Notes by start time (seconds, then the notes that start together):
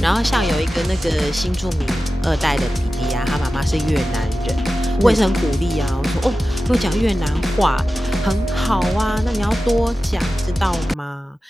0.00 G#1
0.16 G#1, closed hi-hat, swell
0.24 snare
0.32 snare, closed hi-hat
0.41 snare, closed hi-hat
0.50 G#1, snare, closed hi-hat
0.59 kick
0.67 snare, closed hi-hat
0.76 snare, closed hi-hat
0.84 F1 C4 F4 G#4 F5, kick, closed hi-hat, crash
0.93 snare
1.02 closed hi-hat, shaker
1.11 kick, snare, shaker
1.20 snare, closed hi-hat
1.36 snare, closed hi-hat, shaker
1.46 kick
1.54 closed hi-hat
1.63 closed hi-hat
1.72 F1, kick, closed hi-hat, shaker
1.80 snare
1.89 snare, closed hi-hat
2.06 closed hi-hat, shaker
2.24 kick, closed hi-hat
2.32 snare
2.41 snare, closed hi-hat, shaker
2.50 snare, shaker
2.58 F1, snare, closed hi-hat
2.76 kick, closed hi-hat, open hi-hat, shaker
2.93 closed hi-hat
3.02 snare
3.10 D#1, closed hi-hat, shaker
3.27 snare, closed hi-hat
3.36 kick
3.45 closed hi-hat, shaker
3.54 snare
3.62 F1, kick, closed hi-hat
3.71 snare
3.80 closed hi-hat, shaker
3.88 kick, snare, shaker
3.97 snare, closed hi-hat
4.14 snare, closed hi-hat, shaker
4.23 kick
4.32 closed hi-hat
4.40 closed hi-hat
4.49 F1, kick, closed hi-hat, shaker
4.58 snare
4.66 snare, closed hi-hat
4.84 closed hi-hat, shaker
5.01 kick, closed hi-hat
5.10 snare
5.18 snare, closed hi-hat, shaker
5.27 snare, shaker
5.36 G1, snare, closed hi-hat
5.53 kick, closed hi-hat, open hi-hat, shaker
5.70 closed hi-hat
5.79 snare
5.88 G#1, kick, closed hi-hat, shaker
6.05 snare, closed hi-hat
6.14 kick
6.22 snare, closed hi-hat, shaker
6.31 snare
6.40 F1 D#5, kick, closed hi-hat
6.49 snare
6.57 closed hi-hat, shaker
6.66 kick, snare, shaker
6.74 snare, closed hi-hat
6.92 snare, closed hi-hat, shaker
7.01 kick
7.09 closed hi-hat
7.18 closed hi-hat
7.26 F1, kick, closed hi-hat, shaker
7.35 snare
7.43 snare, closed hi-hat
7.61 closed hi-hat, shaker
7.78 kick, closed hi-hat
7.87 snare
7.96 snare, closed hi-hat, shaker
8.05 snare, shaker
8.13 F1, snare, closed hi-hat
8.30 kick, closed hi-hat, open hi-hat, shaker
8.48 closed hi-hat
8.56 snare
8.65 D#1, closed hi-hat, shaker
8.83 snare, closed hi-hat
8.91 kick
9.00 closed hi-hat, shaker
9.09 snare
9.17 F1, kick, closed hi-hat
9.26 snare
9.34 closed hi-hat, shaker
9.43 kick, snare, shaker
9.52 snare, closed hi-hat
9.69 closed hi-hat, shaker
9.78 kick
9.87 closed hi-hat
9.96 closed hi-hat
10.03 F1, kick, closed hi-hat, shaker
10.13 snare
10.21 snare, closed hi-hat
10.39 closed hi-hat, shaker
10.56 kick, closed hi-hat
10.65 snare, shaker
10.73 snare, closed hi-hat, shaker
10.82 snare, shaker
10.91 F1, snare, closed hi-hat